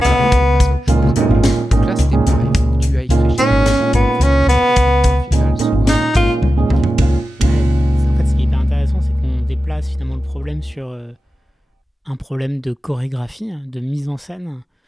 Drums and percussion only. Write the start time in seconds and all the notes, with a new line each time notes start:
0.05 snare, closed hi-hat, low conga
0.19 high conga
0.32 kick, closed hi-hat
0.60 kick, closed hi-hat
0.88 closed hi-hat
1.02 high conga
1.16 closed hi-hat, low conga
1.31 low conga
1.44 snare, closed hi-hat
1.71 kick, closed hi-hat
1.99 closed hi-hat
2.27 closed hi-hat, low conga
2.41 high conga
2.55 kick, closed hi-hat
2.82 closed hi-hat
3.10 closed hi-hat
3.38 closed hi-hat
3.66 snare, closed hi-hat
3.93 kick, closed hi-hat
4.21 closed hi-hat
4.49 snare, closed hi-hat
4.76 kick, closed hi-hat
5.04 kick, closed hi-hat
5.32 closed hi-hat
5.59 closed hi-hat
5.87 snare, closed hi-hat
6.15 kick, closed hi-hat
6.43 high tom
6.70 mid tom
6.84 floor tom
6.98 kick, ride
7.41 kick, ride